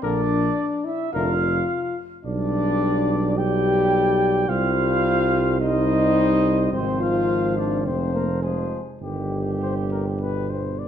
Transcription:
0.02 0.49 A#1 medium
0.02 0.22 D3 medium
0.02 0.86 D4 loud
0.02 0.22 A#4 medium
0.02 0.68 D5 medium
0.85 1.13 E4 medium
0.85 1.13 E5 medium
1.13 1.61 F1 medium
1.13 1.33 D3 medium
1.13 1.96 F4 medium
1.13 1.33 A#4 medium
1.13 1.96 F5 medium
2.25 4.45 B1 medium
2.25 3.34 G3 medium
2.25 3.34 D4 loud
2.25 3.40 D5 medium
2.25 3.34 D5 medium
3.37 4.47 G3 medium
3.37 4.46 G4 loud
3.37 4.50 D5 medium
3.37 4.51 G5 medium
4.49 6.69 C2 medium
4.49 5.58 G3 medium
4.49 5.58 F4 loud
4.49 5.60 C5 medium
4.49 5.60 F5 loud
5.60 6.70 G3 medium
5.60 6.70 D#4 loud
5.60 6.71 C5 medium
5.60 6.70 D#5 medium
6.72 7.87 G#1 medium
6.72 7.84 F3 medium
6.72 7.00 C4 medium
6.72 7.03 C5 medium
6.72 7.84 C5 medium
7.01 7.56 F4 loud
7.01 7.59 F5 medium
7.57 7.87 D4 medium
7.57 7.87 D5 medium
7.85 8.73 F1 medium
7.85 8.42 F3 medium
7.85 8.13 C4 medium
7.85 8.14 C5 medium
7.85 8.42 C5 medium
8.14 8.27 A#3 medium
8.14 8.44 A#4 medium
8.43 8.80 F3 medium
8.43 8.80 G#3 medium
8.43 8.81 G#4 medium
8.43 8.80 C5 medium
9.02 10.88 G1 medium
9.02 9.64 D#3 soft
9.02 10.77 G3 medium
9.02 9.52 G4 medium
9.02 10.77 G4 medium
9.62 10.23 C3 medium
9.62 9.75 C5 medium
9.92 10.05 A#4 medium
10.21 10.88 B2 medium
10.21 10.52 B4 medium
10.50 10.81 C5 medium
10.79 10.88 D5 medium

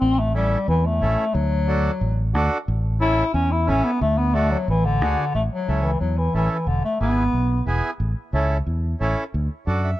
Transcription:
0.01 0.55 A1 loud
0.01 0.21 C4 loud
0.19 0.34 A3 medium
0.34 0.67 G3 medium
0.34 0.58 C#4 medium
0.34 0.58 E4 medium
0.34 0.58 A4 medium
0.68 1.03 E2 medium
0.68 0.87 E3 medium
0.86 1.36 A3 medium
1.01 1.15 A1 medium
1.01 1.25 C#4 medium
1.01 1.25 E4 medium
1.01 1.25 A4 medium
1.34 1.88 D2 loud
1.34 2.31 F#3 loud
1.67 1.91 D4 medium
1.67 1.91 F#4 medium
1.67 1.92 A4 medium
2.01 2.35 A1 medium
2.34 2.48 D2 medium
2.34 2.58 D4 medium
2.34 2.58 F#4 medium
2.34 2.58 A4 medium
2.68 3.21 A1 medium
3.01 3.24 C#4 medium
3.01 3.24 E4 medium
3.01 3.33 E4 loud
3.01 3.24 A4 medium
3.34 3.69 E2 medium
3.34 3.53 C#4 loud
3.52 3.70 E4 medium
3.67 3.81 A1 medium
3.67 3.91 C#4 medium
3.67 3.86 C#4 loud
3.67 3.91 E4 medium
3.67 3.91 A4 medium
3.85 4.01 B3 medium
4.01 4.54 D2 loud
4.01 4.20 A3 loud
4.18 4.36 B3 medium
4.34 4.53 A3 loud
4.34 4.57 D4 medium
4.34 4.57 F#4 medium
4.34 4.58 A4 medium
4.52 4.67 F#3 loud
4.68 5.01 A1 medium
4.68 4.87 E3 loud
4.85 5.33 D3 loud
5.01 5.14 D2 medium
5.01 5.25 D4 medium
5.01 5.25 F#4 medium
5.01 5.25 G#4 medium
5.35 5.48 A1 medium
5.35 5.42 A3 medium
5.51 5.84 F#3 medium
5.68 5.95 C#2 medium
5.68 5.91 C#4 medium
5.68 5.91 E4 medium
5.68 5.91 A4 medium
5.83 5.99 E3 medium
6.00 6.27 E2 medium
6.00 6.19 F#3 medium
6.18 6.34 E3 medium
6.34 6.47 A1 medium
6.34 6.50 E3 medium
6.34 6.57 C#4 medium
6.34 6.57 E4 medium
6.34 6.58 A4 medium
6.51 6.69 E3 medium
6.67 6.80 E1 medium
6.67 6.84 D3 medium
6.84 7.00 A3 medium
7.00 7.27 G#1 medium
7.00 7.24 B3 medium
7.00 7.63 B3 loud
7.00 7.24 E4 medium
7.00 7.24 G#4 medium
7.33 7.60 B1 medium
7.66 7.80 E1 medium
7.66 7.90 B3 medium
7.66 7.90 E4 medium
7.66 7.91 G#4 medium
8.00 8.13 A1 medium
8.33 8.60 C#2 medium
8.33 8.57 C#4 medium
8.33 8.57 E4 medium
8.33 8.58 A4 medium
8.67 8.93 E2 medium
9.01 9.14 A1 medium
9.01 9.24 C#4 medium
9.01 9.24 E4 medium
9.01 9.24 A4 medium
9.34 9.47 D2 medium
9.67 9.94 F#2 medium
9.67 9.90 D4 medium
9.67 9.90 F#4 medium
9.67 9.91 A4 medium
9.84 9.99 E5 medium

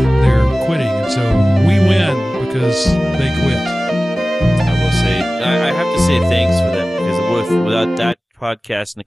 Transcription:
0.00 0.44 C2 loud
0.00 0.26 C3 medium
0.00 0.26 G3 medium
0.00 0.26 C4 medium
0.00 0.25 E4 medium
0.00 0.27 G4 medium
0.04 0.28 G4 medium
0.04 0.28 A#4 medium
0.26 0.77 G3 medium
0.26 0.78 C4 medium
0.26 0.77 E4 medium
0.26 0.79 G4 medium
0.26 0.52 C5 medium
0.31 0.55 G4 medium
0.53 0.76 E5 medium
0.57 0.79 C5 medium
0.77 1.04 G3 medium
0.77 1.05 C4 soft
0.77 1.04 E4 soft
0.77 1.04 G4 medium
0.77 1.05 E5 medium
0.83 1.05 C5 medium
1.03 1.30 C4 soft
1.03 1.29 E4 soft
1.03 1.30 G4 soft
1.03 1.30 D5 medium
1.03 1.32 F5 medium
1.30 1.97 G2 loud
1.30 1.82 C3 medium
1.30 1.81 G3 medium
1.30 1.81 C4 medium
1.30 1.82 E4 medium
1.30 1.83 G4 medium
1.30 1.57 C5 medium
1.30 1.58 E5 medium
1.56 2.08 G4 medium
1.56 2.11 D5 medium
1.82 2.08 G3 medium
1.82 2.08 C4 soft
1.82 2.07 E4 medium
1.82 2.06 G4 soft
2.08 2.32 C4 soft
2.08 2.33 E4 soft
2.08 2.33 G4 soft
2.08 2.34 A4 medium
2.08 2.35 C5 medium
2.33 2.60 G3 soft
2.33 2.60 C4 soft
2.33 2.59 E4 soft
2.33 2.61 E4 medium
2.33 2.60 G4 medium
2.33 2.58 G4 medium
2.59 2.85 C4 soft
2.59 2.84 E4 soft
2.59 2.84 G4 soft
2.59 3.09 A#4 medium
2.59 3.15 D#5 medium
2.84 3.54 D#2 medium
2.84 3.38 D#3 medium
2.84 3.36 F3 medium
2.84 3.36 A#3 medium
2.84 3.36 D#4 medium
2.84 3.37 G4 medium
3.12 3.64 D#5 medium
3.12 3.67 G5 medium
3.36 3.90 F3 medium
3.36 3.90 A#3 medium
3.36 3.90 D#4 medium
3.36 3.90 G4 medium
3.66 3.91 D5 medium
3.66 3.90 F5 medium
3.87 4.15 A#4 medium
3.87 4.16 D#5 medium
3.91 4.17 F3 soft
3.91 4.16 A#3 soft
3.91 4.15 D#4 medium
3.91 4.15 G4 medium
4.16 4.40 A#3 soft
4.16 4.39 D#4 soft
4.16 4.40 G4 soft
4.16 4.58 C5 medium
4.16 4.61 D#5 medium
4.40 5.09 A#1 medium
4.40 4.92 D#3 medium
4.40 4.92 F3 medium
4.40 4.91 A#3 medium
4.40 4.92 D#4 medium
4.40 4.93 G4 medium
4.60 4.68 F5 medium
4.60 4.69 A5 medium
4.67 5.20 D#5 medium
4.67 5.22 G5 loud
4.93 5.20 F3 medium
4.93 5.20 A#3 soft
4.93 5.19 D#4 medium
4.93 5.18 G4 medium
5.20 5.43 A#3 soft
5.20 5.44 D#4 medium
5.20 5.44 G4 soft
5.20 5.46 D5 medium
5.20 5.42 F5 medium
5.42 5.96 F3 medium
5.42 5.96 A#3 medium
5.42 5.97 D#4 medium
5.42 5.96 G4 medium
5.42 5.72 D#5 medium
5.47 5.71 A#4 medium
5.71 6.23 A4 medium
5.71 6.24 C5 medium
5.96 6.63 F2 medium
5.96 6.47 F3 medium
5.96 6.46 C4 medium
5.96 6.48 F4 medium
5.96 6.48 A4 medium
6.21 6.73 C5 medium
6.21 6.75 E5 loud
6.47 6.97 F3 medium
6.47 6.98 C4 medium
6.47 6.99 F4 medium
6.47 7.00 A4 soft
6.73 6.99 A#4 medium
6.73 7.00 D5 medium
6.98 7.49 F3 soft
6.98 7.49 C4 medium
6.98 7.50 F4 soft
6.98 7.50 A4 medium
6.98 7.51 A4 medium
6.98 7.49 C5 medium
7.49 8.00 F3 medium
7.49 8.00 C4 medium
7.49 8.12 C4 medium
7.49 8.12 F4 medium
7.49 8.01 F4 medium
7.49 8.01 A4 medium
8.01 8.12 F3 medium
8.01 8.12 C4 soft
8.01 8.12 F4 medium
8.01 8.12 A4 medium

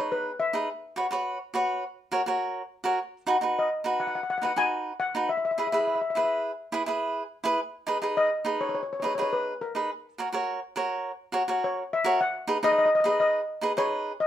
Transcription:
0.00 0.30 D#4 medium
0.00 0.30 G#4 soft
0.00 0.31 B4 medium
0.12 0.40 B4 medium
0.40 2.08 E5 medium
0.53 0.67 D#4 medium
0.53 0.68 G#4 medium
0.53 0.68 B4 medium
0.96 1.05 F#4 medium
0.96 1.06 B4 medium
0.96 1.06 C#5 medium
1.11 1.37 F#4 medium
1.11 1.37 B4 medium
1.11 1.38 C#5 medium
1.54 1.83 F#4 medium
1.54 1.83 B4 medium
1.54 1.83 C#5 medium
2.12 2.21 F#4 medium
2.12 2.21 A#4 medium
2.12 2.21 C#5 medium
2.26 2.61 F#4 medium
2.26 2.61 A#4 medium
2.26 2.62 C#5 medium
2.84 2.98 F#4 medium
2.84 2.98 A#4 medium
2.84 2.99 C#5 medium
3.27 3.36 D#4 medium
3.27 3.36 F#4 medium
3.27 3.37 B4 medium
3.41 3.67 D#4 medium
3.41 3.68 F#4 medium
3.41 3.68 B4 medium
3.59 3.98 D#5 medium
3.84 4.19 D#4 medium
3.84 4.20 F#4 medium
3.84 4.20 B4 medium
4.00 4.06 F#5 medium
4.07 4.14 F#5 medium
4.15 4.22 F#5 medium
4.23 4.29 F#5 medium
4.30 4.37 F#5 medium
4.38 4.51 D#4 medium
4.38 4.44 F#5 medium
4.42 4.51 F#4 medium
4.42 4.52 B4 medium
4.42 4.53 F#5 medium
4.56 4.91 D#4 medium
4.56 4.92 F#4 medium
4.56 4.92 B4 medium
4.56 5.01 G#5 loud
5.00 5.27 F#5 medium
5.15 5.29 D#4 medium
5.15 5.29 F#4 medium
5.15 5.30 B4 medium
5.29 5.36 E5 medium
5.37 5.44 E5 medium
5.45 5.50 E5 medium
5.51 5.57 E5 medium
5.58 5.67 E4 medium
5.58 5.67 G#4 medium
5.58 5.67 B4 medium
5.58 5.66 E5 medium
5.67 5.71 E5 soft
5.72 5.98 E4 medium
5.72 5.99 G#4 medium
5.72 5.99 B4 medium
5.72 5.78 E5 medium
5.80 5.86 E5 soft
5.87 5.94 E5 medium
5.95 6.00 E5 soft
6.01 6.09 E5 soft
6.10 6.17 E5 soft
6.15 6.50 E4 medium
6.15 6.51 G#4 medium
6.15 6.51 B4 medium
6.15 6.23 E5 soft
6.24 6.32 E5 soft
6.72 6.82 E4 medium
6.72 6.82 G#4 medium
6.72 6.82 B4 medium
6.86 7.22 E4 medium
6.86 7.22 G#4 medium
6.86 7.23 B4 medium
7.44 7.58 E4 medium
7.44 7.59 G#4 medium
7.44 7.59 B4 loud
7.87 7.96 D#4 medium
7.87 7.97 G#4 medium
7.87 7.97 B4 medium
8.02 8.28 D#4 medium
8.02 8.28 G#4 medium
8.02 8.29 B4 medium
8.17 8.58 D#5 medium
8.45 8.80 D#4 medium
8.45 8.80 G#4 medium
8.45 8.81 B4 medium
8.61 8.68 C#5 medium
8.69 8.74 C#5 medium
8.75 8.82 C#5 medium
8.83 8.91 C#5 soft
8.93 8.99 C#5 medium
9.00 9.12 D#4 medium
9.00 9.12 G#4 medium
9.00 9.12 B4 medium
9.00 9.05 C#5 medium
9.06 9.13 C#5 medium
9.15 9.52 D#4 medium
9.15 9.53 G#4 medium
9.15 9.21 C#5 medium
9.19 9.53 B4 medium
9.19 9.29 C#5 medium
9.33 9.59 B4 medium
9.61 11.29 A#4 medium
9.75 9.89 D#4 medium
9.75 9.90 G#4 medium
9.75 9.90 B4 medium
10.18 10.27 F#4 medium
10.18 10.28 A#4 medium
10.18 10.28 C#5 medium
10.32 10.59 F#4 medium
10.32 10.59 A#4 medium
10.32 10.60 C#5 medium
10.76 11.10 F#4 medium
10.76 11.11 A#4 medium
10.76 11.11 C#5 medium
11.32 11.42 F#4 medium
11.32 11.42 A#4 medium
11.32 11.42 C#5 medium
11.48 11.82 F#4 medium
11.48 11.82 A#4 medium
11.48 11.83 C#5 medium
11.64 11.92 C#5 medium
11.93 12.21 E5 medium
12.04 12.19 F#4 medium
12.04 12.19 A#4 medium
12.04 12.19 C#5 medium
12.21 12.65 F#5 medium
12.47 12.56 D#4 medium
12.47 12.57 G#4 medium
12.47 12.57 B4 medium
12.63 12.88 D#4 medium
12.63 12.89 G#4 medium
12.63 12.89 B4 medium
12.63 12.71 D#5 medium
12.72 12.77 D#5 medium
12.78 12.84 D#5 medium
12.85 12.93 D#5 medium
12.95 12.99 D#5 medium
13.00 13.39 D#4 medium
13.00 13.07 D#5 medium
13.05 13.40 G#4 medium
13.05 13.40 B4 medium
13.05 13.15 D#5 medium
13.20 13.73 D#5 medium
13.61 13.71 D#4 medium
13.61 13.71 G#4 medium
13.61 13.72 B4 medium
13.77 14.11 D#4 medium
13.77 14.12 G#4 medium
13.77 14.12 B4 medium
13.77 14.21 C#5 medium
14.20 14.26 D#5 medium

